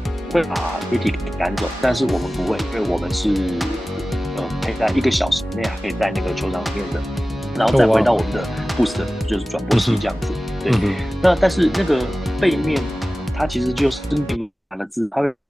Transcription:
0.05 F#3 G#3 A#3 C#4 F#4 G#4, kick, closed hi-hat
0.18 closed hi-hat
0.31 F#1, closed hi-hat
0.44 F#1 A#3 C#4 F#4 G#4, closed hi-hat
0.56 kick, clap, closed hi-hat
0.69 closed hi-hat
0.82 F#2, clap, closed hi-hat
0.94 F#2, closed hi-hat
1.07 kick, closed hi-hat
1.20 F#1, closed hi-hat
1.33 F#1, closed hi-hat
1.45 F#1, closed hi-hat
1.58 kick, clap, closed hi-hat
1.71 closed hi-hat
1.83 A#1, closed hi-hat
1.96 A#1, closed hi-hat
2.09 F#3 A#3 C#4 F#4 A#4, kick, closed hi-hat, crash
2.22 closed hi-hat, high conga
2.34 F#1, closed hi-hat
2.47 F#1 A#3 C#4 F#4 A#4, closed hi-hat
2.60 C#4 G#4, kick, clap, closed hi-hat
2.72 closed hi-hat
2.85 F#1, kick, closed hi-hat
2.98 F#1, closed hi-hat
3.10 F#4 A#4, kick, closed hi-hat
3.23 F#1, closed hi-hat
3.36 C#2, closed hi-hat
3.49 F#1, closed hi-hat
3.61 kick, clap, closed hi-hat
3.74 closed hi-hat
3.87 F#1, closed hi-hat
3.99 F#1, closed hi-hat
4.12 A#3 C#4 F#4 A#4, kick, closed hi-hat
4.25 closed hi-hat, high conga
4.38 C#2, closed hi-hat
4.50 F#1 A#3 C#4 F#4 A#4, closed hi-hat, high conga
4.63 kick, clap, closed hi-hat
4.76 closed hi-hat
4.88 F#2, kick, clap, closed hi-hat
5.01 F#2, closed hi-hat
5.14 kick, closed hi-hat
5.27 F#1, closed hi-hat
5.39 F#1, closed hi-hat
5.52 F#1, closed hi-hat
5.65 kick, clap, closed hi-hat
5.77 closed hi-hat
5.90 A#1, closed hi-hat
6.03 A#1, closed hi-hat
6.15 C#3 G#3 C#4 F#4 G#4, kick, closed hi-hat
6.28 closed hi-hat, high conga
6.41 C#2, closed hi-hat
6.54 C#2 C#3 G#3 C#4 F#4 G#4, closed hi-hat
6.66 C#4 G#4, kick, clap, closed hi-hat
6.79 closed hi-hat
6.92 C#2, kick, closed hi-hat
7.04 C#2, closed hi-hat
7.17 C#4 G#4, kick, closed hi-hat
7.30 C#2, closed hi-hat
7.43 G#1, closed hi-hat
7.55 C#2, closed hi-hat
7.68 kick, clap, closed hi-hat
7.81 closed hi-hat
7.94 C#2, closed hi-hat
8.06 C#2, closed hi-hat
8.19 G#2 G#3 B3 D#4 G#4 B4 D#5, kick, closed hi-hat
8.32 closed hi-hat, high conga
8.44 G#1, closed hi-hat
8.57 G#1 G#2 G#3 B3 D#4 G#4, closed hi-hat, high conga
8.70 kick, clap, closed hi-hat
8.83 closed hi-hat
8.95 G#2, kick, clap, closed hi-hat
9.08 G#2, closed hi-hat
9.21 kick, closed hi-hat
9.33 B1, closed hi-hat
9.46 B1, closed hi-hat
9.59 B1, closed hi-hat
9.72 kick, clap, closed hi-hat
9.84 closed hi-hat
9.97 G#1, closed hi-hat
10.10 G#1, closed hi-hat
10.22 F#3 A#3 C#4 F#4 A#4, kick, closed hi-hat
10.35 closed hi-hat, high conga
10.48 F#1, closed hi-hat
10.61 F#1 A#3 C#4 F#4 A#4, closed hi-hat
10.73 C#4 G#4, kick, clap, closed hi-hat
10.86 closed hi-hat
10.99 F#1, kick, closed hi-hat
11.11 F#1, closed hi-hat
11.24 F#4 A#4, kick, closed hi-hat
11.37 F#1, closed hi-hat
11.50 C#2, closed hi-hat
11.62 F#1, closed hi-hat
11.75 kick, clap, closed hi-hat
11.88 closed hi-hat
12.00 F#1, closed hi-hat
12.13 F#1, closed hi-hat
12.26 A#3 C#4 F#4 A#4, kick, closed hi-hat
12.39 closed hi-hat, high conga
12.51 C#2, closed hi-hat
12.64 F#1 A#3 C#4 F#4 A#4, closed hi-hat, high conga
12.77 kick, clap, closed hi-hat
12.90 closed hi-hat
13.02 F#2, kick, clap, closed hi-hat
13.15 F#2, closed hi-hat
13.28 kick, closed hi-hat
13.40 F#1, closed hi-hat
13.53 F#1, closed hi-hat
13.66 F#1, closed hi-hat
13.78 kick, clap, closed hi-hat
13.91 closed hi-hat
14.04 A#1, closed hi-hat
14.16 A#1, closed hi-hat
14.29 C#3 G#3 C#4 F#4 G#4, kick, closed hi-hat

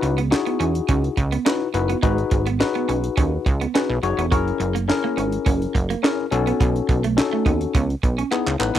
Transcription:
Already playing: D#4 E4 F#4 B4
0.02 C#2, muted clean electric guitar stroke, closed hi-hat
0.18 B3, closed hi-hat
0.31 D#4 E4 F#4 G#4, muted clean electric guitar stroke, snare, clap
0.46 B3, closed hi-hat
0.60 E2 C#4, closed hi-hat
0.75 closed hi-hat
0.88 C#2 C#4, kick, closed hi-hat
1.04 closed hi-hat
1.17 C#2, muted clean electric guitar stroke, kick, closed hi-hat
1.32 B3, closed hi-hat
1.45 C#4 D#4 E4 F#4 B4, snare, clap
1.74 F#1 D#4 E4 F#4 B4, muted clean electric guitar stroke, closed hi-hat
1.89 B3, closed hi-hat
2.02 G#1 G#3 D#4 F#4 G#4 B4, kick, closed hi-hat
2.18 closed hi-hat
2.31 G#1, muted clean electric guitar stroke, kick, closed hi-hat
2.46 B3, closed hi-hat
2.60 D#4 F#4 G#4 B4, muted clean electric guitar stroke, snare, clap
2.75 B3, closed hi-hat
2.89 B1 C#4, closed hi-hat
3.04 closed hi-hat
3.17 D#2 C#4, kick, closed hi-hat
3.46 C#2, muted clean electric guitar stroke, kick, closed hi-hat
3.61 B3, closed hi-hat
3.74 C#4 D#4 F#4 G#4 B4, snare, clap
3.90 B1
4.03 F#1 D#4 F#4 G#4 C#5, muted clean electric guitar stroke, closed hi-hat
4.18 E1 B3, closed hi-hat
4.31 F#1 C#4 E4 F#4 G#4 A#4, kick, closed hi-hat
4.48 closed hi-hat
4.60 F#1, muted clean electric guitar stroke, closed hi-hat
4.75 A#3, closed hi-hat
4.88 C#4 E4 G#4 A#4, muted clean electric guitar stroke, snare, clap
5.04 A#3
5.17 G#1 C#4, closed hi-hat
5.32 closed hi-hat
5.46 F#1 C#4, kick, closed hi-hat
5.62 closed hi-hat
5.75 F#1, muted clean electric guitar stroke, kick, closed hi-hat
5.90 A#3, closed hi-hat
6.03 C#4 E4 G#4 A#4, snare, clap
6.31 B1 C#4 D#4 F#4 A4, muted clean electric guitar stroke, closed hi-hat
6.47 B3, closed hi-hat
6.60 B1 B3, kick, closed hi-hat
6.76 closed hi-hat
6.89 B1, muted clean electric guitar stroke, kick, closed hi-hat
7.04 A3, closed hi-hat
7.17 C#4 D#4 F#4 A4, muted clean electric guitar stroke, snare, clap
7.33 A3
7.46 D#2 B3, kick, closed hi-hat
7.61 closed hi-hat
7.75 C#2 B3, kick, closed hi-hat
7.90 closed hi-hat
8.03 B1, muted clean electric guitar stroke, kick, closed hi-hat
8.18 C#4, closed hi-hat
8.31 B3 D#4 E4 G#4, clap
8.47 C#2, clap
8.59 A1 B3 D#4 E4 B4, muted clean electric guitar stroke, clap
8.75 B1 B3

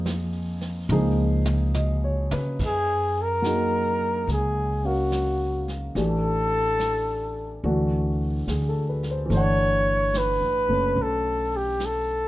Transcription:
Already playing: F2 F3 A#3 D#4 G#4
0.06 snare, hi-hat pedal
0.61 snare
0.89 C#2 F3 A#3 D#4 G#4, mid tom
1.46 mid tom
1.74 D#5, hi-hat pedal, mid tom
2.04 C#5
2.31 C#3 B4, mid tom
2.59 F#2, brush sweep, kick, snare, ride
2.65 G#4
3.22 A#4
3.42 F#3 A#3 D#4, snare, hi-hat pedal
3.47 G#4
4.27 C#2, brush sweep, snare
4.32 G#4
4.84 C#4 F#4 A#4 F5
5.12 snare, hi-hat pedal
5.68 snare
5.95 A1 E3 A3 D4 G4 A4, brush sweep, snare
6.80 snare, hi-hat pedal
7.64 D2 E3 A3 D4 F#4, brush sweep
8.47 D2 G#4, snare, hi-hat pedal
8.69 A4
8.89 B4
9.03 snare
9.11 C5
9.26 E3
9.30 G1 A3 D4 C#5, brush sweep, snare
9.37 F#5
10.14 B4, snare, hi-hat pedal
10.41 A1
10.69 F#1 A3 C#4
10.96 B1, brush sweep
11.02 A4
11.56 G4
11.80 snare, hi-hat pedal
11.85 A4

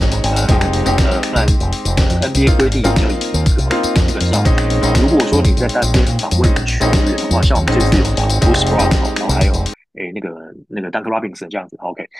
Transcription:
Already playing: G#1 G#3 C4 C#4 D#4
0.12 closed hi-hat, tambourine
0.23 G#1, open hi-hat
0.36 closed hi-hat, tambourine
0.48 F1 G#3 C4 D#4 G4, kick, closed hi-hat, tambourine
0.61 finger snap, closed hi-hat, tambourine
0.73 open hi-hat
0.85 F1 G#3 C4 D#4 G4, closed hi-hat, tambourine
0.98 kick, snare, closed hi-hat, tambourine
1.11 tambourine
1.23 finger snap, open hi-hat
1.35 C2, tambourine
1.48 muted fingered electric bass stroke, kick, closed hi-hat, tambourine
1.60 F1, closed hi-hat, tambourine
1.73 open hi-hat
1.85 F1, closed hi-hat, tambourine
1.97 kick, snare, closed hi-hat, tambourine
2.10 F2, closed hi-hat, tambourine
2.22 open hi-hat
2.34 C2, closed hi-hat, tambourine
2.47 A#3 C4 D#4 F4, kick, closed hi-hat, tambourine
2.59 G#1, finger snap, closed hi-hat, tambourine
2.72 open hi-hat
2.83 G#1 A#3 C4 D#4 F4, closed hi-hat, tambourine
2.96 kick, snare, closed hi-hat, tambourine
3.10 tambourine
3.21 open hi-hat
3.34 D#2, tambourine
3.46 kick, closed hi-hat, tambourine
3.58 C2, closed hi-hat, tambourine
3.70 A#3 C4 D#4 F4, finger snap, open hi-hat
3.83 muted fingered electric bass stroke, closed hi-hat, tambourine
3.96 F2, kick, snare, closed hi-hat, tambourine
4.08 closed hi-hat, tambourine
4.20 F2, open hi-hat
4.33 G#2, closed hi-hat, tambourine
4.45 A#1 G#3 C4 C#4 D#4, kick, closed hi-hat, tambourine
4.58 finger snap, closed hi-hat, tambourine
4.70 open hi-hat
4.81 A#1 G#3 C4 C#4 D#4, closed hi-hat, tambourine
4.95 kick, snare, closed hi-hat, tambourine
5.08 tambourine
5.20 finger snap, open hi-hat
5.32 F2, tambourine
5.45 muted fingered electric bass stroke, kick, closed hi-hat, tambourine
5.57 A#1, closed hi-hat, tambourine
5.69 open hi-hat
5.82 A#1, closed hi-hat, tambourine
5.94 kick, snare, closed hi-hat, tambourine
6.06 A#2, closed hi-hat, tambourine
6.19 open hi-hat
6.31 F2, closed hi-hat, tambourine
6.43 G#3 C4 C#4 D#4, kick, closed hi-hat, tambourine
6.56 A#1, finger snap, closed hi-hat, tambourine
6.68 open hi-hat
6.80 A#1 G#3 C4 C#4 D#4, closed hi-hat, tambourine
6.93 kick, snare, closed hi-hat, tambourine
7.06 tambourine
7.18 open hi-hat
7.30 F2, tambourine
7.43 kick, closed hi-hat, tambourine
7.55 D#2, closed hi-hat, tambourine
7.67 A#1 G#3 C4 C#4 D#4, finger snap, open hi-hat
7.80 G#1, closed hi-hat, tambourine
7.92 kick, snare, closed hi-hat, tambourine
8.05 closed hi-hat, tambourine
8.17 G#1, open hi-hat
8.30 closed hi-hat, tambourine
8.41 F1 G#3 C4 D#4 G4, kick, closed hi-hat, tambourine
8.54 finger snap, closed hi-hat, tambourine
8.67 open hi-hat
8.78 F1 G#3 C4 D#4 G4, closed hi-hat, tambourine
8.91 kick, snare, closed hi-hat, tambourine
9.05 tambourine
9.16 finger snap, open hi-hat
9.29 C2, tambourine
9.41 kick, closed hi-hat, tambourine
9.53 F1, closed hi-hat, tambourine
9.66 open hi-hat

